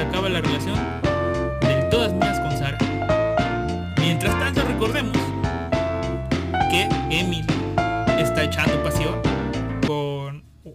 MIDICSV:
0, 0, Header, 1, 8, 480
1, 0, Start_track
1, 0, Tempo, 585766
1, 855, Time_signature, 4, 2, 24, 8
1, 8096, End_track
2, 0, Start_track
2, 0, Title_t, "Grand piano"
2, 0, Program_c, 0, 0
2, 0, Note_on_c, 0, 70, 76
2, 584, Note_off_c, 0, 70, 0
2, 865, Note_on_c, 0, 74, 88
2, 1352, Note_on_c, 0, 75, 88
2, 1355, Note_off_c, 0, 74, 0
2, 1816, Note_on_c, 0, 77, 103
2, 1838, Note_off_c, 0, 75, 0
2, 2460, Note_off_c, 0, 77, 0
2, 2473, Note_on_c, 0, 77, 60
2, 2532, Note_on_c, 0, 75, 91
2, 2533, Note_off_c, 0, 77, 0
2, 2765, Note_on_c, 0, 77, 91
2, 2781, Note_off_c, 0, 75, 0
2, 3457, Note_off_c, 0, 77, 0
2, 4689, Note_on_c, 0, 76, 80
2, 5358, Note_on_c, 0, 78, 79
2, 5375, Note_off_c, 0, 76, 0
2, 5412, Note_on_c, 0, 79, 101
2, 5415, Note_off_c, 0, 78, 0
2, 6101, Note_off_c, 0, 79, 0
2, 6373, Note_on_c, 0, 77, 103
2, 6622, Note_off_c, 0, 77, 0
2, 6625, Note_on_c, 0, 76, 103
2, 7113, Note_on_c, 0, 74, 75
2, 7115, Note_off_c, 0, 76, 0
2, 8096, Note_off_c, 0, 74, 0
2, 8096, End_track
3, 0, Start_track
3, 0, Title_t, "Reed electric piano"
3, 0, Program_c, 1, 4
3, 0, Note_on_c, 1, 60, 71
3, 0, Note_on_c, 1, 64, 65
3, 0, Note_on_c, 1, 67, 66
3, 0, Note_on_c, 1, 70, 79
3, 231, Note_off_c, 1, 60, 0
3, 232, Note_off_c, 1, 67, 0
3, 233, Note_off_c, 1, 64, 0
3, 236, Note_off_c, 1, 70, 0
3, 363, Note_on_c, 1, 60, 83
3, 368, Note_on_c, 1, 64, 76
3, 374, Note_on_c, 1, 67, 69
3, 377, Note_on_c, 1, 82, 94
3, 708, Note_off_c, 1, 60, 0
3, 710, Note_off_c, 1, 64, 0
3, 713, Note_off_c, 1, 67, 0
3, 715, Note_off_c, 1, 82, 0
3, 839, Note_on_c, 1, 60, 91
3, 844, Note_on_c, 1, 64, 81
3, 849, Note_on_c, 1, 65, 81
3, 853, Note_on_c, 1, 67, 81
3, 907, Note_off_c, 1, 67, 0
3, 907, Note_on_c, 1, 69, 95
3, 1186, Note_off_c, 1, 60, 0
3, 1188, Note_off_c, 1, 64, 0
3, 1190, Note_off_c, 1, 65, 0
3, 1220, Note_off_c, 1, 69, 0
3, 1321, Note_on_c, 1, 60, 69
3, 1324, Note_on_c, 1, 64, 65
3, 1324, Note_on_c, 1, 65, 62
3, 1330, Note_on_c, 1, 69, 76
3, 1561, Note_off_c, 1, 60, 0
3, 1570, Note_off_c, 1, 64, 0
3, 1570, Note_off_c, 1, 65, 0
3, 1571, Note_on_c, 1, 60, 73
3, 1573, Note_off_c, 1, 69, 0
3, 1576, Note_on_c, 1, 63, 68
3, 1580, Note_on_c, 1, 65, 73
3, 1583, Note_on_c, 1, 68, 64
3, 1632, Note_off_c, 1, 68, 0
3, 1636, Note_on_c, 1, 69, 82
3, 2149, Note_off_c, 1, 60, 0
3, 2152, Note_off_c, 1, 63, 0
3, 2154, Note_off_c, 1, 65, 0
3, 2182, Note_off_c, 1, 69, 0
3, 2296, Note_on_c, 1, 60, 67
3, 2301, Note_on_c, 1, 63, 60
3, 2305, Note_on_c, 1, 65, 60
3, 2309, Note_on_c, 1, 69, 71
3, 2634, Note_off_c, 1, 60, 0
3, 2637, Note_off_c, 1, 63, 0
3, 2639, Note_off_c, 1, 65, 0
3, 2641, Note_off_c, 1, 69, 0
3, 2773, Note_on_c, 1, 58, 90
3, 2776, Note_on_c, 1, 62, 85
3, 2779, Note_on_c, 1, 65, 81
3, 2788, Note_on_c, 1, 69, 98
3, 3113, Note_off_c, 1, 58, 0
3, 3114, Note_off_c, 1, 62, 0
3, 3116, Note_off_c, 1, 65, 0
3, 3120, Note_off_c, 1, 69, 0
3, 3248, Note_on_c, 1, 58, 65
3, 3251, Note_on_c, 1, 62, 59
3, 3257, Note_on_c, 1, 65, 60
3, 3261, Note_on_c, 1, 72, 75
3, 3590, Note_off_c, 1, 58, 0
3, 3591, Note_off_c, 1, 62, 0
3, 3595, Note_off_c, 1, 65, 0
3, 3597, Note_off_c, 1, 72, 0
3, 3730, Note_on_c, 1, 60, 80
3, 3737, Note_on_c, 1, 64, 73
3, 3738, Note_on_c, 1, 67, 80
3, 3742, Note_on_c, 1, 70, 93
3, 4071, Note_off_c, 1, 60, 0
3, 4075, Note_off_c, 1, 64, 0
3, 4075, Note_off_c, 1, 67, 0
3, 4077, Note_off_c, 1, 70, 0
3, 4217, Note_on_c, 1, 60, 83
3, 4221, Note_on_c, 1, 64, 76
3, 4223, Note_on_c, 1, 67, 67
3, 4227, Note_on_c, 1, 82, 89
3, 4555, Note_off_c, 1, 60, 0
3, 4557, Note_off_c, 1, 64, 0
3, 4558, Note_off_c, 1, 67, 0
3, 4560, Note_off_c, 1, 82, 0
3, 4689, Note_on_c, 1, 60, 89
3, 4695, Note_on_c, 1, 64, 85
3, 4699, Note_on_c, 1, 65, 78
3, 4703, Note_on_c, 1, 69, 102
3, 5031, Note_off_c, 1, 60, 0
3, 5034, Note_off_c, 1, 64, 0
3, 5036, Note_off_c, 1, 65, 0
3, 5037, Note_off_c, 1, 69, 0
3, 5171, Note_on_c, 1, 60, 68
3, 5175, Note_on_c, 1, 64, 63
3, 5177, Note_on_c, 1, 65, 62
3, 5181, Note_on_c, 1, 67, 70
3, 5399, Note_off_c, 1, 60, 0
3, 5407, Note_off_c, 1, 65, 0
3, 5409, Note_on_c, 1, 60, 76
3, 5412, Note_on_c, 1, 63, 65
3, 5415, Note_off_c, 1, 64, 0
3, 5417, Note_on_c, 1, 65, 72
3, 5418, Note_off_c, 1, 67, 0
3, 5424, Note_on_c, 1, 69, 81
3, 5988, Note_off_c, 1, 60, 0
3, 5990, Note_off_c, 1, 63, 0
3, 5992, Note_off_c, 1, 65, 0
3, 5996, Note_off_c, 1, 69, 0
3, 6133, Note_on_c, 1, 60, 81
3, 6135, Note_on_c, 1, 63, 73
3, 6138, Note_on_c, 1, 65, 74
3, 6145, Note_on_c, 1, 67, 70
3, 6193, Note_off_c, 1, 67, 0
3, 6199, Note_on_c, 1, 69, 91
3, 6473, Note_off_c, 1, 60, 0
3, 6474, Note_off_c, 1, 63, 0
3, 6475, Note_off_c, 1, 65, 0
3, 6506, Note_off_c, 1, 69, 0
3, 6607, Note_on_c, 1, 58, 88
3, 6613, Note_on_c, 1, 61, 62
3, 6614, Note_on_c, 1, 65, 83
3, 6618, Note_on_c, 1, 69, 92
3, 6665, Note_on_c, 1, 62, 80
3, 6667, Note_off_c, 1, 61, 0
3, 6950, Note_off_c, 1, 58, 0
3, 6953, Note_off_c, 1, 65, 0
3, 6955, Note_off_c, 1, 69, 0
3, 6979, Note_off_c, 1, 62, 0
3, 7095, Note_on_c, 1, 58, 70
3, 7098, Note_on_c, 1, 61, 49
3, 7103, Note_on_c, 1, 65, 64
3, 7106, Note_on_c, 1, 69, 74
3, 7150, Note_off_c, 1, 61, 0
3, 7151, Note_on_c, 1, 62, 61
3, 7434, Note_off_c, 1, 58, 0
3, 7437, Note_off_c, 1, 65, 0
3, 7439, Note_off_c, 1, 69, 0
3, 7462, Note_off_c, 1, 62, 0
3, 7568, Note_on_c, 1, 60, 75
3, 7574, Note_on_c, 1, 64, 65
3, 7578, Note_on_c, 1, 67, 67
3, 7579, Note_on_c, 1, 69, 65
3, 7630, Note_off_c, 1, 69, 0
3, 7634, Note_on_c, 1, 70, 77
3, 7910, Note_off_c, 1, 60, 0
3, 7913, Note_off_c, 1, 64, 0
3, 7915, Note_off_c, 1, 67, 0
3, 7943, Note_off_c, 1, 70, 0
3, 8053, Note_on_c, 1, 60, 86
3, 8059, Note_on_c, 1, 64, 76
3, 8063, Note_on_c, 1, 67, 78
3, 8065, Note_on_c, 1, 69, 73
3, 8096, Note_off_c, 1, 60, 0
3, 8096, Note_off_c, 1, 64, 0
3, 8096, Note_off_c, 1, 67, 0
3, 8096, Note_off_c, 1, 69, 0
3, 8096, End_track
4, 0, Start_track
4, 0, Title_t, "Hollow-body jazz guitar"
4, 0, Program_c, 2, 26
4, 12, Note_on_c, 2, 62, 73
4, 20, Note_on_c, 2, 58, 64
4, 128, Note_off_c, 2, 62, 0
4, 132, Note_off_c, 2, 58, 0
4, 135, Note_on_c, 2, 64, 84
4, 140, Note_on_c, 2, 60, 67
4, 246, Note_off_c, 2, 60, 0
4, 250, Note_off_c, 2, 64, 0
4, 256, Note_on_c, 2, 57, 70
4, 258, Note_on_c, 2, 60, 66
4, 826, Note_off_c, 2, 60, 0
4, 827, Note_off_c, 2, 57, 0
4, 3857, Note_on_c, 2, 62, 69
4, 3863, Note_on_c, 2, 58, 61
4, 3971, Note_off_c, 2, 62, 0
4, 3973, Note_off_c, 2, 58, 0
4, 3975, Note_on_c, 2, 64, 76
4, 3982, Note_on_c, 2, 60, 66
4, 4082, Note_off_c, 2, 60, 0
4, 4089, Note_off_c, 2, 64, 0
4, 4092, Note_on_c, 2, 60, 74
4, 4096, Note_on_c, 2, 57, 61
4, 4664, Note_off_c, 2, 60, 0
4, 4666, Note_off_c, 2, 57, 0
4, 7696, Note_on_c, 2, 62, 81
4, 7700, Note_on_c, 2, 58, 63
4, 7810, Note_off_c, 2, 62, 0
4, 7812, Note_off_c, 2, 58, 0
4, 7824, Note_on_c, 2, 60, 73
4, 7825, Note_on_c, 2, 64, 65
4, 7932, Note_off_c, 2, 60, 0
4, 7933, Note_off_c, 2, 64, 0
4, 7942, Note_on_c, 2, 60, 81
4, 7949, Note_on_c, 2, 57, 64
4, 8096, Note_off_c, 2, 57, 0
4, 8096, Note_off_c, 2, 60, 0
4, 8096, End_track
5, 0, Start_track
5, 0, Title_t, "Horn section"
5, 0, Program_c, 3, 61
5, 2774, Note_on_c, 3, 58, 78
5, 2777, Note_on_c, 3, 50, 77
5, 2779, Note_on_c, 3, 65, 86
5, 2877, Note_off_c, 3, 58, 0
5, 2878, Note_off_c, 3, 50, 0
5, 2880, Note_off_c, 3, 65, 0
5, 3493, Note_on_c, 3, 50, 86
5, 3495, Note_on_c, 3, 58, 86
5, 3497, Note_on_c, 3, 65, 93
5, 3647, Note_off_c, 3, 50, 0
5, 3648, Note_off_c, 3, 58, 0
5, 3650, Note_off_c, 3, 65, 0
5, 8096, End_track
6, 0, Start_track
6, 0, Title_t, "Baritone saxophone"
6, 0, Program_c, 4, 67
6, 0, Note_on_c, 4, 43, 80
6, 86, Note_off_c, 4, 43, 0
6, 619, Note_on_c, 4, 40, 75
6, 810, Note_off_c, 4, 40, 0
6, 855, Note_on_c, 4, 41, 79
6, 1194, Note_off_c, 4, 41, 0
6, 2537, Note_on_c, 4, 45, 79
6, 2728, Note_off_c, 4, 45, 0
6, 2772, Note_on_c, 4, 46, 86
6, 2966, Note_off_c, 4, 46, 0
6, 3499, Note_on_c, 4, 41, 72
6, 3689, Note_off_c, 4, 41, 0
6, 3738, Note_on_c, 4, 43, 76
6, 3929, Note_off_c, 4, 43, 0
6, 4451, Note_on_c, 4, 40, 72
6, 4645, Note_off_c, 4, 40, 0
6, 4691, Note_on_c, 4, 41, 81
6, 5032, Note_off_c, 4, 41, 0
6, 6371, Note_on_c, 4, 45, 82
6, 6565, Note_off_c, 4, 45, 0
6, 6611, Note_on_c, 4, 46, 82
6, 6805, Note_off_c, 4, 46, 0
6, 7328, Note_on_c, 4, 45, 78
6, 7523, Note_off_c, 4, 45, 0
6, 7576, Note_on_c, 4, 43, 81
6, 7768, Note_off_c, 4, 43, 0
6, 8096, End_track
7, 0, Start_track
7, 0, Title_t, "Fingered electric bass"
7, 0, Program_c, 5, 33
7, 0, Note_on_c, 5, 36, 101
7, 108, Note_off_c, 5, 36, 0
7, 135, Note_on_c, 5, 33, 88
7, 378, Note_on_c, 5, 31, 85
7, 390, Note_off_c, 5, 33, 0
7, 613, Note_off_c, 5, 31, 0
7, 613, Note_on_c, 5, 28, 92
7, 824, Note_off_c, 5, 28, 0
7, 854, Note_on_c, 5, 29, 100
7, 1064, Note_off_c, 5, 29, 0
7, 1098, Note_on_c, 5, 36, 92
7, 1307, Note_off_c, 5, 36, 0
7, 1341, Note_on_c, 5, 41, 101
7, 1548, Note_off_c, 5, 41, 0
7, 1574, Note_on_c, 5, 29, 94
7, 1785, Note_off_c, 5, 29, 0
7, 1819, Note_on_c, 5, 36, 99
7, 2027, Note_off_c, 5, 36, 0
7, 2057, Note_on_c, 5, 33, 89
7, 2266, Note_off_c, 5, 33, 0
7, 2298, Note_on_c, 5, 31, 95
7, 2507, Note_off_c, 5, 31, 0
7, 2537, Note_on_c, 5, 33, 83
7, 2746, Note_off_c, 5, 33, 0
7, 2779, Note_on_c, 5, 34, 89
7, 3020, Note_off_c, 5, 34, 0
7, 3020, Note_on_c, 5, 41, 83
7, 3228, Note_off_c, 5, 41, 0
7, 3259, Note_on_c, 5, 46, 103
7, 3467, Note_off_c, 5, 46, 0
7, 3501, Note_on_c, 5, 41, 75
7, 3708, Note_off_c, 5, 41, 0
7, 3744, Note_on_c, 5, 36, 104
7, 3950, Note_off_c, 5, 36, 0
7, 3978, Note_on_c, 5, 33, 86
7, 4215, Note_on_c, 5, 31, 79
7, 4227, Note_off_c, 5, 33, 0
7, 4457, Note_off_c, 5, 31, 0
7, 4457, Note_on_c, 5, 28, 81
7, 4666, Note_off_c, 5, 28, 0
7, 4695, Note_on_c, 5, 29, 96
7, 4905, Note_off_c, 5, 29, 0
7, 4937, Note_on_c, 5, 36, 88
7, 5146, Note_off_c, 5, 36, 0
7, 5175, Note_on_c, 5, 41, 100
7, 5385, Note_off_c, 5, 41, 0
7, 5417, Note_on_c, 5, 29, 94
7, 5626, Note_off_c, 5, 29, 0
7, 5656, Note_on_c, 5, 36, 96
7, 5866, Note_off_c, 5, 36, 0
7, 5897, Note_on_c, 5, 33, 89
7, 6106, Note_off_c, 5, 33, 0
7, 6132, Note_on_c, 5, 31, 92
7, 6343, Note_off_c, 5, 31, 0
7, 6378, Note_on_c, 5, 33, 83
7, 6587, Note_off_c, 5, 33, 0
7, 6618, Note_on_c, 5, 34, 89
7, 6827, Note_off_c, 5, 34, 0
7, 6856, Note_on_c, 5, 41, 80
7, 7065, Note_off_c, 5, 41, 0
7, 7098, Note_on_c, 5, 38, 94
7, 7306, Note_off_c, 5, 38, 0
7, 7337, Note_on_c, 5, 34, 84
7, 7546, Note_off_c, 5, 34, 0
7, 7582, Note_on_c, 5, 36, 100
7, 7789, Note_off_c, 5, 36, 0
7, 7818, Note_on_c, 5, 33, 94
7, 8026, Note_off_c, 5, 33, 0
7, 8057, Note_on_c, 5, 31, 87
7, 8096, Note_off_c, 5, 31, 0
7, 8096, End_track
8, 0, Start_track
8, 0, Title_t, "Drums"
8, 131, Note_on_c, 9, 42, 78
8, 213, Note_off_c, 9, 42, 0
8, 365, Note_on_c, 9, 26, 91
8, 372, Note_on_c, 9, 42, 83
8, 375, Note_on_c, 9, 38, 107
8, 447, Note_off_c, 9, 26, 0
8, 454, Note_off_c, 9, 42, 0
8, 457, Note_off_c, 9, 38, 0
8, 612, Note_on_c, 9, 36, 93
8, 613, Note_on_c, 9, 38, 31
8, 614, Note_on_c, 9, 42, 65
8, 694, Note_off_c, 9, 36, 0
8, 695, Note_off_c, 9, 38, 0
8, 696, Note_off_c, 9, 42, 0
8, 854, Note_on_c, 9, 36, 108
8, 854, Note_on_c, 9, 42, 86
8, 855, Note_on_c, 9, 38, 114
8, 936, Note_off_c, 9, 36, 0
8, 936, Note_off_c, 9, 38, 0
8, 936, Note_off_c, 9, 42, 0
8, 1099, Note_on_c, 9, 42, 64
8, 1181, Note_off_c, 9, 42, 0
8, 1328, Note_on_c, 9, 26, 80
8, 1339, Note_on_c, 9, 38, 107
8, 1342, Note_on_c, 9, 42, 98
8, 1410, Note_off_c, 9, 26, 0
8, 1421, Note_off_c, 9, 38, 0
8, 1424, Note_off_c, 9, 42, 0
8, 1575, Note_on_c, 9, 36, 97
8, 1575, Note_on_c, 9, 42, 66
8, 1657, Note_off_c, 9, 36, 0
8, 1657, Note_off_c, 9, 42, 0
8, 1817, Note_on_c, 9, 42, 88
8, 1823, Note_on_c, 9, 38, 109
8, 1899, Note_off_c, 9, 42, 0
8, 1905, Note_off_c, 9, 38, 0
8, 2053, Note_on_c, 9, 42, 75
8, 2135, Note_off_c, 9, 42, 0
8, 2292, Note_on_c, 9, 26, 88
8, 2298, Note_on_c, 9, 42, 82
8, 2302, Note_on_c, 9, 38, 107
8, 2374, Note_off_c, 9, 26, 0
8, 2380, Note_off_c, 9, 42, 0
8, 2384, Note_off_c, 9, 38, 0
8, 2536, Note_on_c, 9, 36, 96
8, 2540, Note_on_c, 9, 38, 32
8, 2541, Note_on_c, 9, 42, 64
8, 2618, Note_off_c, 9, 36, 0
8, 2622, Note_off_c, 9, 38, 0
8, 2623, Note_off_c, 9, 42, 0
8, 2777, Note_on_c, 9, 36, 108
8, 2778, Note_on_c, 9, 42, 88
8, 2779, Note_on_c, 9, 38, 112
8, 2859, Note_off_c, 9, 36, 0
8, 2860, Note_off_c, 9, 42, 0
8, 2861, Note_off_c, 9, 38, 0
8, 3020, Note_on_c, 9, 42, 66
8, 3102, Note_off_c, 9, 42, 0
8, 3254, Note_on_c, 9, 26, 78
8, 3261, Note_on_c, 9, 38, 105
8, 3264, Note_on_c, 9, 42, 89
8, 3336, Note_off_c, 9, 26, 0
8, 3343, Note_off_c, 9, 38, 0
8, 3346, Note_off_c, 9, 42, 0
8, 3497, Note_on_c, 9, 42, 67
8, 3499, Note_on_c, 9, 36, 81
8, 3579, Note_off_c, 9, 42, 0
8, 3581, Note_off_c, 9, 36, 0
8, 3737, Note_on_c, 9, 42, 84
8, 3742, Note_on_c, 9, 36, 84
8, 3743, Note_on_c, 9, 38, 119
8, 3819, Note_off_c, 9, 42, 0
8, 3824, Note_off_c, 9, 36, 0
8, 3825, Note_off_c, 9, 38, 0
8, 3976, Note_on_c, 9, 42, 78
8, 4058, Note_off_c, 9, 42, 0
8, 4213, Note_on_c, 9, 26, 87
8, 4216, Note_on_c, 9, 42, 83
8, 4219, Note_on_c, 9, 38, 101
8, 4295, Note_off_c, 9, 26, 0
8, 4297, Note_off_c, 9, 42, 0
8, 4301, Note_off_c, 9, 38, 0
8, 4455, Note_on_c, 9, 36, 90
8, 4459, Note_on_c, 9, 42, 64
8, 4537, Note_off_c, 9, 36, 0
8, 4541, Note_off_c, 9, 42, 0
8, 4696, Note_on_c, 9, 36, 108
8, 4697, Note_on_c, 9, 42, 84
8, 4698, Note_on_c, 9, 38, 107
8, 4778, Note_off_c, 9, 36, 0
8, 4779, Note_off_c, 9, 42, 0
8, 4780, Note_off_c, 9, 38, 0
8, 4939, Note_on_c, 9, 42, 70
8, 5021, Note_off_c, 9, 42, 0
8, 5175, Note_on_c, 9, 26, 82
8, 5177, Note_on_c, 9, 38, 104
8, 5180, Note_on_c, 9, 42, 87
8, 5257, Note_off_c, 9, 26, 0
8, 5259, Note_off_c, 9, 38, 0
8, 5262, Note_off_c, 9, 42, 0
8, 5416, Note_on_c, 9, 36, 89
8, 5418, Note_on_c, 9, 42, 66
8, 5498, Note_off_c, 9, 36, 0
8, 5500, Note_off_c, 9, 42, 0
8, 5657, Note_on_c, 9, 42, 82
8, 5663, Note_on_c, 9, 38, 111
8, 5739, Note_off_c, 9, 42, 0
8, 5745, Note_off_c, 9, 38, 0
8, 5893, Note_on_c, 9, 42, 84
8, 5975, Note_off_c, 9, 42, 0
8, 6135, Note_on_c, 9, 26, 98
8, 6136, Note_on_c, 9, 42, 79
8, 6139, Note_on_c, 9, 38, 103
8, 6217, Note_off_c, 9, 26, 0
8, 6218, Note_off_c, 9, 42, 0
8, 6221, Note_off_c, 9, 38, 0
8, 6375, Note_on_c, 9, 36, 97
8, 6378, Note_on_c, 9, 42, 67
8, 6457, Note_off_c, 9, 36, 0
8, 6459, Note_off_c, 9, 42, 0
8, 6615, Note_on_c, 9, 36, 111
8, 6617, Note_on_c, 9, 42, 84
8, 6618, Note_on_c, 9, 38, 120
8, 6697, Note_off_c, 9, 36, 0
8, 6699, Note_off_c, 9, 38, 0
8, 6699, Note_off_c, 9, 42, 0
8, 6858, Note_on_c, 9, 42, 72
8, 6940, Note_off_c, 9, 42, 0
8, 7087, Note_on_c, 9, 26, 79
8, 7099, Note_on_c, 9, 38, 114
8, 7102, Note_on_c, 9, 42, 93
8, 7169, Note_off_c, 9, 26, 0
8, 7181, Note_off_c, 9, 38, 0
8, 7184, Note_off_c, 9, 42, 0
8, 7333, Note_on_c, 9, 42, 67
8, 7336, Note_on_c, 9, 36, 78
8, 7415, Note_off_c, 9, 42, 0
8, 7418, Note_off_c, 9, 36, 0
8, 7574, Note_on_c, 9, 42, 83
8, 7579, Note_on_c, 9, 36, 80
8, 7580, Note_on_c, 9, 38, 118
8, 7656, Note_off_c, 9, 42, 0
8, 7661, Note_off_c, 9, 36, 0
8, 7662, Note_off_c, 9, 38, 0
8, 7813, Note_on_c, 9, 42, 77
8, 7894, Note_off_c, 9, 42, 0
8, 8051, Note_on_c, 9, 42, 84
8, 8053, Note_on_c, 9, 26, 97
8, 8055, Note_on_c, 9, 38, 101
8, 8096, Note_off_c, 9, 26, 0
8, 8096, Note_off_c, 9, 38, 0
8, 8096, Note_off_c, 9, 42, 0
8, 8096, End_track
0, 0, End_of_file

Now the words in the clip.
acaba la relación del todas mías con Sara. Mientras tanto recordemos que Emily está echando pasión con,